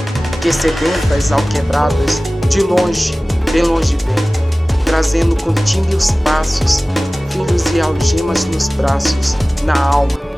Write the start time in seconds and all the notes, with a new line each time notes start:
Already playing: G#2, riser
0.07 snare
0.15 D#2, snare, closed hi-hat, high conga
0.25 snare
0.33 kick, snare, closed hi-hat, reverse cymbal
0.42 D#1, snare
0.50 snare, closed hi-hat, high conga
0.60 snare
0.68 kick, snare, closed hi-hat
0.77 snare
0.86 snare, closed hi-hat
0.95 G#1, snare
1.03 G#1, kick, closed hi-hat, crash, impact
1.12 closed hi-hat, shaker
1.20 closed hi-hat, shaker
1.29 G#2, snare
1.38 snare, closed hi-hat
1.47 closed hi-hat, shaker
1.55 D#2, cross-stick, snare, closed hi-hat, shaker
1.73 closed hi-hat
1.82 B4
1.90 G#1 G#4, kick, snare, closed hi-hat, open hi-hat, shaker
2.00 snare
2.08 snare, closed hi-hat
2.17 cross-stick, closed hi-hat, shaker
2.25 F#4, closed hi-hat, open hi-hat, shaker
2.42 G#4, kick, closed hi-hat
2.52 closed hi-hat, shaker
2.60 closed hi-hat, shaker
2.69 G#2, closed hi-hat
2.78 snare, closed hi-hat
2.87 closed hi-hat, shaker
2.95 D#2, closed hi-hat, shaker
3.12 closed hi-hat
3.22 D#1
3.30 kick, snare, closed hi-hat, shaker
3.47 snare, closed hi-hat
3.57 shaker
3.64 snare, closed hi-hat, open hi-hat, shaker
3.74 G#1, snare
3.82 G#1, kick, closed hi-hat
3.92 closed hi-hat, shaker
3.99 closed hi-hat, shaker
4.08 G#2, snare
4.17 snare, closed hi-hat
4.26 closed hi-hat, shaker
4.34 D#2, cross-stick, snare, closed hi-hat, shaker
4.52 closed hi-hat
4.69 G#1, kick, snare, closed hi-hat, open hi-hat, shaker
4.79 snare
4.87 snare, closed hi-hat
4.96 cross-stick, closed hi-hat, shaker
5.04 closed hi-hat, open hi-hat, shaker
5.21 kick, closed hi-hat
5.31 closed hi-hat, shaker
5.39 closed hi-hat, shaker
5.49 G#2, closed hi-hat
5.57 snare, closed hi-hat
5.66 closed hi-hat, shaker
5.74 D#2, closed hi-hat, shaker
5.83 closed hi-hat
5.91 closed hi-hat
6.01 D#1
6.09 kick, snare, closed hi-hat, shaker
6.26 snare, closed hi-hat
6.36 shaker
6.44 F#1, snare, closed hi-hat, open hi-hat, shaker
6.53 snare
6.61 F#1, kick, closed hi-hat
6.70 closed hi-hat, shaker
6.79 closed hi-hat, shaker
6.88 F#2, snare
6.96 snare, closed hi-hat
7.05 closed hi-hat, shaker
7.13 C#2, cross-stick, snare, closed hi-hat, shaker
7.31 closed hi-hat
7.40 A#4
7.48 F#1 G#4, kick, snare, closed hi-hat, open hi-hat, shaker
7.58 snare
7.66 snare, closed hi-hat
7.75 F#4, cross-stick, closed hi-hat, shaker
7.83 closed hi-hat, open hi-hat, shaker
8.00 G#4, kick, closed hi-hat
8.10 closed hi-hat, shaker
8.18 closed hi-hat, shaker
8.27 F#2, closed hi-hat
8.35 snare, closed hi-hat
8.45 closed hi-hat, shaker
8.53 C#2, closed hi-hat, shaker
8.70 closed hi-hat
8.80 C#2
8.88 kick, snare, closed hi-hat, shaker
9.05 snare, closed hi-hat
9.14 shaker
9.23 snare, closed hi-hat, open hi-hat, shaker
9.32 F#1, snare
9.40 D#1, kick, closed hi-hat
9.49 closed hi-hat, shaker
9.58 closed hi-hat, shaker
9.67 D#2
9.75 snare, closed hi-hat
9.84 closed hi-hat, shaker
9.92 A#1, cross-stick, snare, closed hi-hat, shaker
10.10 closed hi-hat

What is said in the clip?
que sedentas, alquebradas, de longe, bem longe vêm, trazendo com tímidos passos filhos e algemas nos braços, na alma,